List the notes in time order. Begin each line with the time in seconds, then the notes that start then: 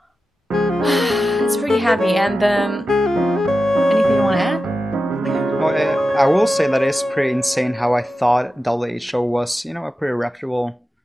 0.50 C#2 F3 G#4
0.70 F4
0.79 F3 C4 C#4 D#4 G#4
0.99 A#4
1.10 A#1 G#4
1.39 G#3 A#3 C#4
1.67 F#2 A4
1.88 B4
1.97 F#3 A3 E4 C#5
2.26 B1
2.56 A3 B3 C#4 D#4
2.87 C#2 G#4
3.07 F4
3.16 F3 C4 C#4 D#4
3.37 G#4
3.45 G#1 C#5
3.75 F3 C4 C#4 D#4
4.04 G#1 C3
4.34 F3 C4 C#4 D#4
4.64 G#1
4.92 F3 C4 C#4 D#4
5.10 C#3
5.16 G#3
5.22 C3 C#5
5.28 D#4
5.35 F4
5.52 G#4
5.59 C5
5.67 D#5
5.77 G#5
5.86 C6
5.97 D#6
6.09 G#6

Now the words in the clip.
it's pretty heavy. And um, anything you want to add? No, I, I will say that it's pretty insane how I thought WHO was, you know, a pretty reputable